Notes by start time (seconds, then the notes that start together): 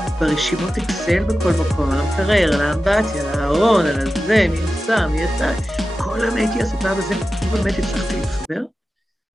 Already playing: F#1 G#5
0.07 B3 F#4 A#4 C#5 D#5, kick, closed hi-hat
0.18 B4
0.28 B3 F#4 A#4 C#5 D#5, snare, closed hi-hat
0.38 F#4
0.48 D#4, closed hi-hat
0.59 B3 F#4 A#4 C#5 D#5, snare
0.68 B4 F#5, kick, closed hi-hat
0.74 closed hi-hat
0.79 A#4, snare, closed hi-hat
0.84 closed hi-hat
0.89 B3 F#4 A#4 C#5 G#5, snare, closed hi-hat
1.00 D#4 D#5
1.09 D#2 C#5 D#5, kick, closed hi-hat
1.20 B4 C#5
1.30 A#4, closed hi-hat
1.40 B3 F#4 A#4 C#5 D#5, closed hi-hat
1.50 D#2 D#4, closed hi-hat, open hi-hat
1.57 C#5, closed hi-hat
1.70 D#2 D#3 D#4 F#4 C#5 F5 G#5, kick, closed hi-hat
1.81 A#4 G#5
1.91 D#3 D#4 F#4 C#5 F5 G#5, closed hi-hat
2.02 F4
2.11 D#4, closed hi-hat
2.22 D#3 D#4 F#4 C#5 F5
2.32 A#4, kick, closed hi-hat
2.37 closed hi-hat
2.42 F#4 D#5, closed hi-hat
2.47 closed hi-hat
2.52 C#2 D#3 D#4 F4 F#4 C#5 G#5, snare, closed hi-hat
2.63 D#4
2.72 C#5, kick, closed hi-hat
2.83 D#3 D#4 F#4 A#4 C#5 D#5
2.93 F#4, closed hi-hat
3.03 D#3 D#4 F4 F#4 C#5 D#5, closed hi-hat
3.13 D#4, closed hi-hat, open hi-hat
3.20 C#5, closed hi-hat
3.34 D#3 C#5 F5, kick, closed hi-hat
3.44 A#4 C#5
3.54 D#3 D#4 F#4 C#5 D#5 F5, snare, closed hi-hat
3.65 F4
3.75 D#4, closed hi-hat
3.85 D#3 D#4 F#4 C#5 F5, snare
3.95 A#4, kick, closed hi-hat
4.00 closed hi-hat
4.06 F#4 C#5, snare, closed hi-hat
4.11 closed hi-hat
4.15 D#3 D#4 F4 F#4 C#5 G#5, snare, closed hi-hat
4.26 D#4
4.36 D#2 C#5, kick, closed hi-hat
4.46 D#3 D#4 F#4 A#4 C#5 D#5
4.56 F#4, closed hi-hat
4.67 A#3 F4 G#4 C#5 G#5, closed hi-hat
4.77 F4, closed hi-hat, open hi-hat
4.84 F5, closed hi-hat
4.97 A#1 A#3 F4 C#5 F5 G#5 A#5, kick, closed hi-hat
5.08 C#5 G#5
5.17 A#3 F4 G#4 A#4 C#5 G#5 A#5, closed hi-hat
5.28 G#4
5.38 F4, closed hi-hat
5.48 A#3 F4 G#4 C#5 F5 A#5
5.58 C#5, kick, closed hi-hat
5.64 closed hi-hat
5.69 A#4 D#5, closed hi-hat
5.74 closed hi-hat
5.79 G#1 A#3 F4 G#4 C#5 A#5, snare, closed hi-hat
5.89 F4
5.99 C#5 F5, kick, closed hi-hat
6.10 A#3 F4 G#4 C#5 G#5
6.20 A#4, closed hi-hat
6.30 A#3 F4 G#4 C#5 G#5, closed hi-hat
6.40 F4 F5, closed hi-hat, open hi-hat
6.47 closed hi-hat
6.51 F5 G#5
6.60 A#3 F4 C#5 F5 A#5, kick, closed hi-hat
6.71 C#5
6.81 A#3 F4 G#4 A#4 C#5 A#5, snare, closed hi-hat
6.91 G#4
7.01 F4, closed hi-hat
7.12 A#3 F4 G#4 C#5 F5 A#5, snare
7.21 C#5 F5, kick, closed hi-hat
7.27 closed hi-hat
7.32 A#4, snare, closed hi-hat
7.37 closed hi-hat
7.42 C#2 A#3 F4 G#4 C#5 A#5, snare, closed hi-hat
7.53 F4 D#5, snare
7.62 F1 D#5 F5, kick, closed hi-hat
7.69 A#3 F4 G#4 C#5 G#5, snare
7.83 A#4, snare, closed hi-hat
7.93 A#3 F4 G#4 C#5 G#5, snare, closed hi-hat
8.03 F4, closed hi-hat, open hi-hat
8.10 F5, snare, closed hi-hat
8.23 F#1 F#3 F#4 G#4 D#5 G#5, kick, closed hi-hat, crash
8.34 G#5